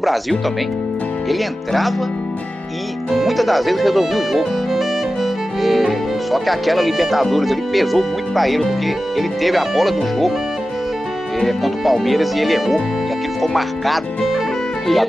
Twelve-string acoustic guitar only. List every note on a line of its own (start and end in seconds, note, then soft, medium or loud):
0.30 0.98 A2 medium
0.30 0.99 E3 medium
0.30 0.99 A3 medium
0.30 1.00 C4 medium
0.30 1.01 E4 medium
0.99 1.35 A2 medium
0.99 1.34 E3 medium
0.99 1.34 A3 medium
0.99 1.35 C4 medium
0.99 1.36 E4 medium
1.34 1.68 E3 soft
1.34 1.70 A3 soft
1.34 1.70 C4 soft
1.34 1.72 E4 medium
1.69 2.36 E3 medium
1.69 2.37 G3 medium
1.69 2.38 B3 medium
1.69 2.40 E4 medium
2.37 3.07 E3 medium
2.37 3.08 G3 medium
2.37 3.08 B3 medium
2.37 3.08 E4 medium
3.07 3.36 A2 medium
3.07 3.36 E3 medium
3.07 3.36 A3 medium
3.07 3.35 C4 medium
3.07 3.34 E4 medium
3.35 3.63 A3 soft
3.35 3.64 C4 soft
3.35 3.64 E4 soft
3.63 3.75 E3 medium
3.63 3.76 A3 soft
3.63 3.77 C4 medium
3.63 3.78 E4 medium
3.76 4.11 E3 medium
3.76 4.11 A3 medium
3.76 4.11 C4 medium
3.76 4.13 E4 medium
4.11 4.30 E3 soft
4.11 4.31 A3 medium
4.11 4.32 C4 medium
4.11 4.33 E4 medium
4.32 4.44 E3 medium
4.32 4.46 A3 medium
4.32 4.46 C4 medium
4.32 4.46 E4 medium
4.46 4.74 E3 medium
4.46 4.74 G3 medium
4.46 4.74 B3 medium
4.46 4.72 E4 medium
4.73 5.01 G3 soft
4.73 5.02 B3 soft
4.73 5.02 E4 soft
5.01 5.14 E3 medium
5.01 5.15 G3 medium
5.01 5.16 B3 medium
5.01 5.16 E4 medium
5.16 5.49 E3 medium
5.16 5.50 G3 medium
5.16 5.50 B3 medium
5.16 5.51 E4 medium
5.50 5.70 E3 soft
5.50 5.71 G3 medium
5.50 5.71 B3 soft
5.50 5.72 E4 medium
5.71 5.84 E3 medium
5.71 5.85 G3 medium
5.71 5.85 B3 medium
5.71 5.86 E4 medium
5.85 6.13 D2 medium
5.85 6.13 A2 medium
5.85 6.13 E3 medium
5.85 6.13 A3 medium
5.85 6.12 D4 medium
5.85 6.11 F#4 medium
6.13 6.39 E3 soft
6.13 6.40 A3 soft
6.13 6.40 D4 soft
6.13 6.41 F#4 soft
6.40 6.52 E3 medium
6.40 6.53 A3 medium
6.40 6.54 D4 medium
6.40 6.54 F#4 medium
6.53 6.87 E3 medium
6.53 6.88 A3 medium
6.53 6.89 D4 medium
6.53 6.89 F#4 medium
6.88 7.08 E3 soft
6.88 7.09 A3 medium
6.88 7.10 D4 soft
6.88 7.10 F#4 soft
7.09 7.22 E3 medium
7.09 7.23 A3 medium
7.09 7.23 D4 medium
7.09 7.24 F#4 medium
7.23 7.51 G3 medium
7.23 7.51 B3 medium
7.23 7.51 D4 medium
7.23 7.49 G4 medium
7.50 7.79 B3 soft
7.50 7.79 D4 soft
7.50 7.79 G4 soft
7.79 7.91 G3 medium
7.79 7.91 B3 medium
7.79 7.92 D4 soft
7.79 7.93 G4 medium
7.92 8.24 G3 medium
7.92 8.25 B3 medium
7.92 8.27 D4 medium
7.92 8.27 G4 medium
8.26 8.46 G3 medium
8.26 8.47 B3 medium
8.26 8.48 D4 medium
8.26 8.49 G4 medium
8.47 8.61 G3 medium
8.47 8.62 B3 medium
8.47 8.62 D4 medium
8.47 8.62 G4 medium
8.61 8.90 C3 medium
8.61 8.90 E3 medium
8.61 8.90 G3 medium
8.61 8.89 D4 medium
8.61 8.88 G4 medium
8.89 9.17 G3 soft
8.89 9.18 D4 soft
8.89 9.18 G4 soft
9.17 9.30 E3 medium
9.17 9.31 G3 soft
9.17 9.31 D4 medium
9.17 9.32 G4 medium
9.31 9.65 E3 medium
9.31 9.65 G3 medium
9.31 9.67 D4 medium
9.31 9.67 G4 medium
9.66 9.86 E3 soft
9.66 9.87 G3 soft
9.66 9.88 D4 soft
9.66 9.89 G4 medium
9.88 10.01 E3 medium
9.88 10.01 G3 medium
9.88 10.00 D4 medium
9.88 10.01 G4 medium
10.00 10.29 D2 medium
10.00 10.29 A2 medium
10.00 10.29 D3 medium
10.00 10.29 A3 medium
10.00 10.28 D4 medium
10.00 10.27 F#4 medium
10.28 10.55 D3 soft
10.28 10.56 A3 soft
10.28 10.57 D4 soft
10.28 10.57 F#4 soft
10.56 10.68 D3 soft
10.56 10.69 A3 medium
10.56 10.70 D4 medium
10.56 10.71 F#4 medium
10.69 11.03 D3 medium
10.69 11.05 A3 medium
10.69 11.04 D4 medium
10.69 11.05 F#4 medium
11.04 11.25 D3 medium
11.04 11.26 A3 soft
11.04 11.26 D4 medium
11.04 11.27 F#4 soft
11.26 11.39 D3 medium
11.26 11.38 A3 medium
11.26 11.40 D4 medium
11.26 11.40 F#4 medium
11.39 11.68 G3 medium
11.39 11.68 A3 medium
11.39 11.67 B3 medium
11.39 11.66 D4 medium
11.67 11.95 A3 soft
11.67 11.95 B3 soft
11.67 11.96 D4 soft
11.95 12.07 G3 soft
11.95 12.08 A3 medium
11.95 12.08 B3 medium
11.95 12.09 D4 medium
12.08 12.42 G3 medium
12.08 12.43 A3 medium
12.08 12.43 B3 medium
12.08 12.44 D4 medium
12.43 12.63 G3 medium
12.43 12.64 A3 medium
12.43 12.65 B3 medium
12.43 12.65 D4 medium
12.64 12.77 G3 soft
12.64 12.77 A3 medium
12.64 12.78 B3 medium
12.64 12.79 D4 medium
12.78 13.06 A2 medium
12.78 13.06 E3 medium
12.78 13.06 A3 medium
12.78 13.06 C4 medium
12.78 13.04 E4 medium
13.06 13.34 A3 medium
13.06 13.34 C4 soft
13.06 13.34 E4 soft
13.34 13.46 E3 medium
13.34 13.48 A3 medium
13.34 13.47 C4 medium
13.34 13.48 E4 medium
13.47 13.81 E3 medium
13.47 13.82 A3 medium
13.47 13.81 C4 medium
13.47 13.83 E4 medium
13.81 14.02 E3 soft
13.81 14.04 A3 medium
13.81 14.03 C4 medium
13.81 14.04 E4 medium
14.03 14.16 E3 medium
14.03 14.17 A3 medium
14.03 14.16 C4 medium
14.03 14.17 E4 medium
14.17 14.45 A2 medium
14.17 14.45 E3 medium
14.17 14.45 A3 medium
14.17 14.45 C4 medium
14.17 14.43 E4 medium
14.44 14.73 A3 soft
14.44 14.72 C4 soft
14.44 14.73 E4 soft
14.73 14.84 E3 soft
14.73 14.85 A3 medium
14.73 14.85 C4 medium
14.73 14.86 E4 medium
14.85 14.99 E3 medium
14.85 14.99 A3 medium
14.85 14.99 C4 medium
14.85 14.99 E4 medium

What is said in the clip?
Brasil também. Ele entrava e muitas das vezes resolvia o jogo. É, só que aquela Libertadores ali pesou muito para ele, porque ele teve a bola do jogo é, contra o Palmeiras e ele errou. E aquilo ficou marcado. E, e a